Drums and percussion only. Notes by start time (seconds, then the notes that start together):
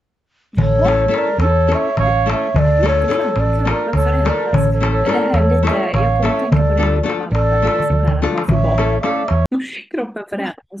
0.58 darbuka dum
0.88 darbuka tek
1.01 darbuka tek
1.14 darbuka tek
1.27 darbuka tek
1.40 darbuka tek
1.72 darbuka tek
1.85 darbuka tek
1.97 darbuka tek, darbuka dum
2.30 darbuka tek
2.43 darbuka tek
2.56 darbuka dum
2.86 darbuka tek
2.99 darbuka tek
3.11 darbuka tek
3.23 darbuka tek
3.36 darbuka tek
3.67 darbuka tek
3.80 darbuka tek
3.93 darbuka tek, darbuka dum
4.26 darbuka tek
4.40 darbuka tek
4.54 darbuka dum
4.83 darbuka tek
4.97 darbuka tek
5.09 darbuka tek
5.24 darbuka tek
5.34 darbuka tek
5.67 darbuka tek
5.80 darbuka tek
5.94 darbuka tek, darbuka dum
6.25 darbuka tek
6.40 darbuka tek
6.52 darbuka dum
6.67 darbuka tek
6.83 darbuka tek
6.96 darbuka tek
7.10 darbuka tek
7.23 darbuka tek
7.35 darbuka tek
7.52 darbuka tek
7.67 darbuka tek
7.80 darbuka dum
7.92 darbuka dum
8.08 darbuka dum
8.24 darbuka tek
8.38 darbuka tek
8.49 darbuka dum
8.78 darbuka tek
8.90 darbuka tek
9.03 darbuka tek
9.16 darbuka tek
9.28 darbuka tek